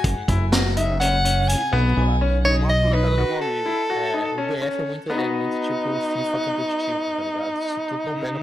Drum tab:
HH |xxxxxxx|-------|-------|-------|
SD |--o----|-------|-------|-------|
BD |oo-----|-------|-------|-------|

HH |-------|
SD |-------|
BD |-------|